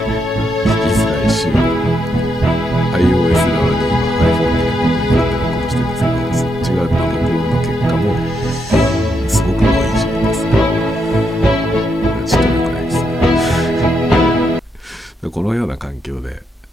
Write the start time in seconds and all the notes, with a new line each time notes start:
Already playing: A3 C#4 A4 C#5
0.06 A1 A2 E4
0.36 A1 A2 C#4
0.65 A1 A2 E4
0.95 A1 A2 E4
1.24 A1 A2 C#4
1.53 E1 E2 G#3 B3 E4 G#4 B4, taiko
1.84 E1 E2 E4
2.13 E1 E2 B3
2.42 E1 E2 E4
2.72 E1 E2 E4
3.01 E1 E2 B3
3.32 E1 E2 E4
3.61 E1 E2 E4
3.91 E1 E2 B3
4.20 E1 E2 E4
4.51 E1 E2 E4
4.81 E1 E2 B3
5.10 E1 E2 E4, taiko
5.40 E1 E2 E4
5.70 E1 E2 B3
6.00 E1 E2 E4
6.30 E1 E2 E4
6.61 E1 E2 B3
6.90 E1 E2 B3 E4 G#4 B4, cymbal swell
6.94 G#3
7.21 E1 E2 E4
7.51 E1 E2 B3
7.81 E1 E2 E4
8.12 E1 E2 E4
8.43 E1 E2 B3
8.72 A1 A2 E3 A3 C#4 E4 A4 E5, taiko, sub drop
9.32 A1 A2 E4 A4
9.61 A1 A2 C#4 E4, taiko
9.92 A1 A2 E4 A4 C#5
10.22 A1 A2 E4 A4
10.53 A1 A2 C#4 E4, taiko
11.13 A1 A2 E4 A4
11.42 A1 A2 C#4 E4, taiko
11.72 A1 A2 E4 A4 C#5
12.03 A1 A2 E4 A4
12.32 E1 E2 E3 G#3 B3 E4 G#4 E5, taiko
12.92 E1 E2 E4 G#4
13.21 E1 E2 B3 E4, taiko
13.51 E1 E2 E4 G#4 B4
13.81 E1 E2 E4 G#4
14.11 E1 E2 B3 E4, taiko